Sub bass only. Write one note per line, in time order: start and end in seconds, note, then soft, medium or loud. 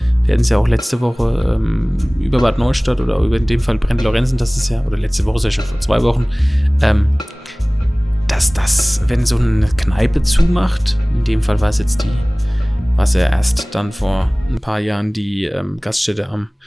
0.00 0.76 A#1 medium
1.19 3.77 F1 medium
3.82 4.36 F1 medium
4.39 6.36 F1 medium
6.39 7.16 C#2 medium
7.59 10.17 G#1 medium
10.21 10.76 G#1 medium
10.79 12.76 G#1 medium
12.79 13.56 A#1 medium
13.98 14.57 F1 medium